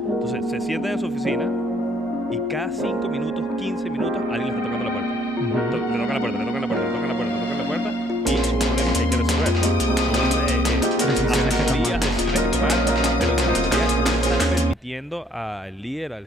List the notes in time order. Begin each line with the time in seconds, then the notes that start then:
Already playing: G#3 D#4 F4 G4
0.05 G#3 A#3 D#4 A#4 F#5
0.10 F#4 A#4
0.43 A#3
0.77 C#4
0.94 A#3
1.25 F#3 C#4 D#4 F4 C#5 F5
1.29 F4 A#4
1.45 A#3
1.79 A#3
2.13 C#4
2.30 F4
2.64 C4
2.78 G#3 A#3 C#4 C5 G#5
2.83 F4 A#4
3.15 A#3
3.49 C#4
3.66 A#3
3.98 G#3 C4 D#4 F4 D#5 G5
4.02 F4 G4
4.18 A#3
4.52 A#3
4.86 C4
5.03 A#3
5.37 F4
5.51 G#3 A#3 D#4 A#4 F#5
5.56 F#4 A#4
5.88 A#3
6.22 C#4
6.39 A#3
6.70 F#3 C#4 D#4 F4 C#5 F5
6.75 F4 A#4
6.90 A#3
7.24 A#3
7.59 C#4
7.76 A#3
8.10 F4
8.25 A#1 G#3 A#3 C4 C#4 F4 G#4 C6, closed hi-hat
8.36 snare
8.44 closed hi-hat
8.51 A#3 C4 C#4 F4 G#4
8.61 A#3, snare, closed hi-hat
8.75 A#3 C#4 C5, closed hi-hat, open hi-hat
8.79 F4 G#4
8.87 snare
8.95 D#2 C#4, closed hi-hat
9.12 A#3, closed hi-hat
9.29 snare, closed hi-hat
9.38 snare
9.46 F2 F4 G5 D#6, closed hi-hat
9.55 snare
9.61 G#3 A#3 C4 D#4 F4 G4, closed hi-hat
9.80 C2, closed hi-hat
9.87 G#3 C4 D#4 F4 G4
9.97 A#3, snare, closed hi-hat
10.11 G#3 C4 D#4, snare, closed hi-hat
10.16 F4 G4
10.23 snare
10.31 C4, closed hi-hat
10.48 C2 A#3, closed hi-hat
10.65 snare, closed hi-hat
10.81 G#3 C4 D#4 F4 G4, closed hi-hat
10.91 closed hi-hat
10.98 G#3 A#3 B3 D#4 F#4 A#4 F#5, closed hi-hat
11.08 snare
11.16 G#1, closed hi-hat
11.24 G#3 B3 D#4 F#4 A#4
11.33 A#3, snare, closed hi-hat
11.48 G#3 D#4, closed hi-hat, open hi-hat
11.52 F#4 A#4
11.59 snare
11.68 C#4, closed hi-hat
11.85 A#3, closed hi-hat
11.94 F#1
12.02 snare, closed hi-hat
12.11 snare
12.19 D#1 F#3 F4 F5 D#6, closed hi-hat
12.28 snare
12.34 F#3 A#3 C#4 D#4 F4 A#4, closed hi-hat
12.53 A#1, closed hi-hat
12.60 F#3 C#4 D#4 F4 A#4
12.70 A#3, snare, closed hi-hat
12.85 F#3 C#4 D#4 F4 A#4, closed hi-hat
12.96 snare
13.04 C#4, snare, closed hi-hat
13.20 D#2 F#3 C#4 D#4 F4 A#4, snare, closed hi-hat
13.30 C#2
13.38 A#1, snare, closed hi-hat
13.45 F#3 C#4 D#4 F4 C5
13.55 D#1 C4, closed hi-hat
13.64 closed hi-hat
13.71 A#1 A#3 C4 C#4 F4 G#4 C5 G#5, snare, closed hi-hat, riser
13.81 snare
13.89 closed hi-hat
13.97 A#3 C4 C#4 F4 G#4
14.06 A#3, snare, closed hi-hat
14.20 A#3 C#4 C5, closed hi-hat, open hi-hat
14.25 F4 G#4
14.32 snare
14.40 D#2 C#4, snare, closed hi-hat
14.57 A#3, closed hi-hat